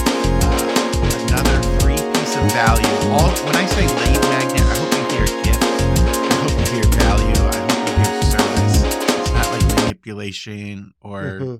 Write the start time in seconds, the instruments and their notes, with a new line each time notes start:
Already playing: tine electric piano A#3 C#4 F4 G#4 C5, analog synth pad C#4 A#4 G#5 C6
0.06 tine electric piano A#3 C#4 F4 G#4 C5, snare, closed hi-hat, open hi-hat, shaker
0.24 analog synth bass F1, closed hi-hat
0.39 analog synth bass A#1, tine electric piano A#3 C#4 F4 G#4, kick, closed hi-hat, shaker
0.43 tine electric piano C5
0.51 snare
0.57 closed hi-hat, shaker
0.68 snare
0.76 snare, closed hi-hat, shaker
0.93 kick, closed hi-hat
1.02 analog synth bass F1, snare
1.10 closed hi-hat, shaker
1.19 closed hi-hat
1.28 analog synth bass A#1, kick, closed hi-hat, shaker
1.37 snare, closed hi-hat, shaker
1.44 tine electric piano A#3 C#4 F4 G#4 C5, snare, closed hi-hat, shaker
1.55 kick, snare
1.63 analog synth bass F1, closed hi-hat
1.78 analog synth bass G#1, tine electric piano A#3 D#4 F#4 G#4, analog synth pad G#4 C#5 F#5 A#5, kick, closed hi-hat, shaker
1.82 tine electric piano C#5
1.97 closed hi-hat, shaker
2.15 snare, closed hi-hat, shaker
2.32 closed hi-hat
2.41 analog synth bass G#2
2.49 closed hi-hat, shaker
2.67 analog synth bass F#1, kick, closed hi-hat, shaker
2.76 closed hi-hat, shaker
2.83 tine electric piano A#3 D#4 F#4 G#4 C#5, snare, closed hi-hat, open hi-hat, shaker
3.01 analog synth bass G#2, closed hi-hat
3.17 analog synth bass C#2, tine electric piano C#4 D#4 F4 G#4, analog synth pad C#4 G#4 F5 C6, kick, closed hi-hat, shaker
3.21 tine electric piano C5
3.28 snare, closed hi-hat
3.36 closed hi-hat, shaker
3.46 snare
3.53 snare, closed hi-hat, shaker
3.71 kick, snare, closed hi-hat, open hi-hat, shaker
3.80 analog synth bass G#1
3.88 snare, closed hi-hat, shaker
3.97 snare, open hi-hat
4.05 analog synth bass G#1, tine electric piano C#4 D#4 F4 G#4 C5, kick, closed hi-hat, shaker
4.14 tine electric piano C#4 D#4 F4 G#4 C5, snare, closed hi-hat, shaker
4.22 snare, closed hi-hat, shaker
4.32 snare, closed hi-hat
4.40 closed hi-hat
4.49 closed hi-hat, shaker
4.56 analog synth bass A#1, tine electric piano A#3 C#4 F4 G#4, analog synth pad A#4 G#5, kick, closed hi-hat, crash, shaker
4.60 tine electric piano C5
4.75 closed hi-hat, shaker
4.91 snare, closed hi-hat, shaker
5.09 snare, closed hi-hat
5.19 analog synth bass F1
5.26 closed hi-hat, shaker
5.44 analog synth bass G#1, kick, closed hi-hat, shaker
5.53 closed hi-hat, shaker
5.61 tine electric piano A#3 C#4 F4 G#4 C5, snare, closed hi-hat, open hi-hat, shaker
5.79 analog synth bass F1, closed hi-hat
5.94 analog synth bass A#1, tine electric piano A#3 C#4 F4 G#4, kick, closed hi-hat, shaker
5.99 tine electric piano C5
6.05 snare
6.13 closed hi-hat, shaker
6.22 snare
6.31 snare, closed hi-hat, shaker
6.48 kick, closed hi-hat
6.57 analog synth bass F1, snare
6.66 closed hi-hat, shaker
6.74 closed hi-hat
6.83 analog synth bass A#1, kick, closed hi-hat, shaker
6.92 snare, closed hi-hat, shaker
6.99 tine electric piano A#3 C#4 F4 G#4 C5, snare, closed hi-hat, shaker
7.09 kick, snare
7.18 analog synth bass F1, closed hi-hat
7.33 analog synth bass G#1, tine electric piano A#3 D#4 F#4 G#4, analog synth pad G#4 F#5 A#5, kick, closed hi-hat, shaker
7.37 tine electric piano C#5
7.52 closed hi-hat, shaker
7.69 snare, closed hi-hat, shaker
7.87 snare, closed hi-hat
7.96 analog synth bass G#2
8.04 closed hi-hat, shaker
8.22 analog synth bass F#1, kick, closed hi-hat, shaker
8.31 closed hi-hat, shaker
8.38 tine electric piano A#3 D#4 F#4 G#4 C#5, snare, closed hi-hat, open hi-hat, shaker
8.57 analog synth bass G#2, closed hi-hat
8.72 analog synth bass C#2, tine electric piano C#4 D#4 F4 G#4, analog synth pad F5 C6, kick, closed hi-hat, shaker
8.76 tine electric piano C5
8.83 snare
8.91 closed hi-hat, shaker
9.01 snare, shaker
9.08 snare, closed hi-hat, shaker
9.25 kick, closed hi-hat
9.35 analog synth bass G#1, snare
9.43 closed hi-hat, shaker
9.52 closed hi-hat
9.60 analog synth bass G#1, kick, closed hi-hat, shaker
9.70 snare, closed hi-hat, shaker
9.77 tine electric piano C#4 D#4 F4 G#4 C5, snare, closed hi-hat, shaker
9.87 kick, snare